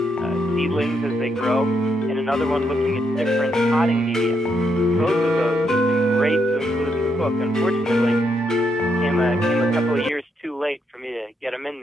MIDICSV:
0, 0, Header, 1, 5, 480
1, 0, Start_track
1, 0, Tempo, 612245
1, 1099, Time_signature, 7, 3, 24, 8
1, 3737, Tempo, 619835
1, 7857, End_track
2, 0, Start_track
2, 0, Title_t, "Pan flute"
2, 0, Program_c, 0, 75
2, 0, Note_on_c, 0, 67, 99
2, 629, Note_on_c, 0, 65, 87
2, 641, Note_off_c, 0, 67, 0
2, 1058, Note_on_c, 0, 71, 67
2, 1070, Note_off_c, 0, 65, 0
2, 1111, Note_on_c, 0, 69, 101
2, 1123, Note_off_c, 0, 71, 0
2, 1608, Note_off_c, 0, 69, 0
2, 1823, Note_on_c, 0, 67, 98
2, 2480, Note_on_c, 0, 74, 69
2, 2491, Note_off_c, 0, 67, 0
2, 2544, Note_on_c, 0, 72, 105
2, 2555, Note_off_c, 0, 74, 0
2, 2763, Note_off_c, 0, 72, 0
2, 2768, Note_on_c, 0, 70, 103
2, 3022, Note_off_c, 0, 70, 0
2, 3248, Note_on_c, 0, 69, 111
2, 3943, Note_off_c, 0, 69, 0
2, 3968, Note_on_c, 0, 70, 102
2, 4442, Note_on_c, 0, 71, 101
2, 4453, Note_off_c, 0, 70, 0
2, 5153, Note_on_c, 0, 69, 97
2, 5164, Note_off_c, 0, 71, 0
2, 5883, Note_on_c, 0, 67, 88
2, 5894, Note_off_c, 0, 69, 0
2, 6119, Note_off_c, 0, 67, 0
2, 6124, Note_on_c, 0, 70, 97
2, 6384, Note_off_c, 0, 70, 0
2, 6627, Note_on_c, 0, 69, 98
2, 7333, Note_on_c, 0, 72, 95
2, 7345, Note_off_c, 0, 69, 0
2, 7572, Note_on_c, 0, 70, 89
2, 7583, Note_off_c, 0, 72, 0
2, 7757, Note_on_c, 0, 71, 70
2, 7769, Note_off_c, 0, 70, 0
2, 7813, Note_on_c, 0, 72, 106
2, 7825, Note_off_c, 0, 71, 0
2, 7857, Note_off_c, 0, 72, 0
2, 7857, End_track
3, 0, Start_track
3, 0, Title_t, "Marimba"
3, 0, Program_c, 1, 12
3, 0, Note_on_c, 1, 65, 68
3, 110, Note_off_c, 1, 65, 0
3, 138, Note_on_c, 1, 58, 71
3, 350, Note_off_c, 1, 58, 0
3, 380, Note_on_c, 1, 65, 63
3, 591, Note_off_c, 1, 65, 0
3, 620, Note_on_c, 1, 62, 76
3, 832, Note_off_c, 1, 62, 0
3, 864, Note_on_c, 1, 70, 73
3, 1074, Note_off_c, 1, 70, 0
3, 1104, Note_on_c, 1, 60, 86
3, 1524, Note_off_c, 1, 60, 0
3, 1582, Note_on_c, 1, 67, 67
3, 1791, Note_off_c, 1, 67, 0
3, 1819, Note_on_c, 1, 60, 74
3, 2028, Note_off_c, 1, 60, 0
3, 2059, Note_on_c, 1, 67, 73
3, 2268, Note_off_c, 1, 67, 0
3, 2292, Note_on_c, 1, 60, 73
3, 2504, Note_off_c, 1, 60, 0
3, 2530, Note_on_c, 1, 69, 69
3, 2743, Note_off_c, 1, 69, 0
3, 2771, Note_on_c, 1, 58, 96
3, 3196, Note_off_c, 1, 58, 0
3, 3251, Note_on_c, 1, 65, 68
3, 3465, Note_off_c, 1, 65, 0
3, 3493, Note_on_c, 1, 58, 72
3, 3708, Note_off_c, 1, 58, 0
3, 3735, Note_on_c, 1, 65, 77
3, 3947, Note_off_c, 1, 65, 0
3, 3975, Note_on_c, 1, 62, 83
3, 4186, Note_off_c, 1, 62, 0
3, 4211, Note_on_c, 1, 70, 66
3, 4423, Note_off_c, 1, 70, 0
3, 4447, Note_on_c, 1, 60, 81
3, 4871, Note_off_c, 1, 60, 0
3, 4925, Note_on_c, 1, 67, 69
3, 5140, Note_off_c, 1, 67, 0
3, 5169, Note_on_c, 1, 60, 68
3, 5383, Note_off_c, 1, 60, 0
3, 5411, Note_on_c, 1, 67, 70
3, 5625, Note_off_c, 1, 67, 0
3, 5648, Note_on_c, 1, 60, 75
3, 5864, Note_off_c, 1, 60, 0
3, 5895, Note_on_c, 1, 69, 72
3, 6109, Note_off_c, 1, 69, 0
3, 6134, Note_on_c, 1, 58, 89
3, 6562, Note_off_c, 1, 58, 0
3, 6617, Note_on_c, 1, 65, 71
3, 6831, Note_off_c, 1, 65, 0
3, 6857, Note_on_c, 1, 58, 67
3, 7070, Note_off_c, 1, 58, 0
3, 7100, Note_on_c, 1, 65, 71
3, 7312, Note_off_c, 1, 65, 0
3, 7340, Note_on_c, 1, 62, 84
3, 7550, Note_off_c, 1, 62, 0
3, 7579, Note_on_c, 1, 70, 72
3, 7789, Note_off_c, 1, 70, 0
3, 7815, Note_on_c, 1, 60, 82
3, 7857, Note_off_c, 1, 60, 0
3, 7857, End_track
4, 0, Start_track
4, 0, Title_t, "Woodwind section"
4, 0, Program_c, 2, 71
4, 6152, Note_on_c, 2, 50, 72
4, 6153, Note_on_c, 2, 58, 66
4, 6158, Note_on_c, 2, 81, 74
4, 7807, Note_off_c, 2, 50, 0
4, 7808, Note_off_c, 2, 58, 0
4, 7810, Note_off_c, 2, 81, 0
4, 7818, Note_on_c, 2, 48, 73
4, 7820, Note_on_c, 2, 57, 70
4, 7825, Note_on_c, 2, 67, 74
4, 7857, Note_off_c, 2, 48, 0
4, 7857, Note_off_c, 2, 57, 0
4, 7857, Note_off_c, 2, 67, 0
4, 7857, End_track
5, 0, Start_track
5, 0, Title_t, "Cello"
5, 0, Program_c, 3, 42
5, 141, Note_on_c, 3, 41, 89
5, 618, Note_on_c, 3, 46, 89
5, 630, Note_off_c, 3, 41, 0
5, 1032, Note_off_c, 3, 46, 0
5, 1098, Note_on_c, 3, 45, 97
5, 1716, Note_off_c, 3, 45, 0
5, 1821, Note_on_c, 3, 40, 82
5, 2300, Note_on_c, 3, 45, 88
5, 2311, Note_off_c, 3, 40, 0
5, 2709, Note_off_c, 3, 45, 0
5, 2772, Note_on_c, 3, 46, 107
5, 3394, Note_off_c, 3, 46, 0
5, 3497, Note_on_c, 3, 41, 95
5, 3981, Note_on_c, 3, 52, 95
5, 3992, Note_off_c, 3, 41, 0
5, 4389, Note_off_c, 3, 52, 0
5, 4451, Note_on_c, 3, 45, 97
5, 5070, Note_off_c, 3, 45, 0
5, 5175, Note_on_c, 3, 40, 86
5, 5652, Note_on_c, 3, 45, 99
5, 5664, Note_off_c, 3, 40, 0
5, 6069, Note_off_c, 3, 45, 0
5, 6141, Note_on_c, 3, 46, 96
5, 6762, Note_off_c, 3, 46, 0
5, 6859, Note_on_c, 3, 41, 92
5, 7344, Note_on_c, 3, 46, 100
5, 7356, Note_off_c, 3, 41, 0
5, 7752, Note_off_c, 3, 46, 0
5, 7815, Note_on_c, 3, 45, 109
5, 7857, Note_off_c, 3, 45, 0
5, 7857, End_track
0, 0, End_of_file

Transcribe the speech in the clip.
uh, seedlings as they grow, and another one looking at different potting media. Both of those would have been great to include in the book. Unfortunately, came a came a couple of years too late for me to get them in